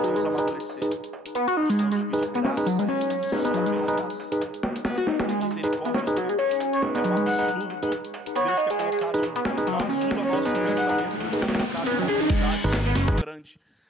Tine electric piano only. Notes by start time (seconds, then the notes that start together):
Already playing: D#4 G#4 B4
0.38 D#4 G#4 B4
0.82 D#4 G#4 B4
2.13 D#4 G#4 B4
2.57 D#4 G#4 B4
3.32 D#4 G#4 B4
3.44 D#4 G#4 B4
3.88 D#4 G#4 B4
4.32 D#4 G#4 B4
5.63 D#4 G#4 B4
6.07 D#4 G#4 B4
6.82 D#4 G#4 B4
6.95 D#4 G#4 B4
7.39 D#4 G#4 B4
7.83 D#4 G#4 B4
9.14 D#4 G#4 B4
9.58 D#4 G#4 B4
10.33 D#4 G#4 B4
10.45 D#4 G#4 B4
10.89 D#4 G#4 B4
11.33 D#4 G#4 B4
12.64 D#4 G#4 B4
13.08 D#4 G#4 B4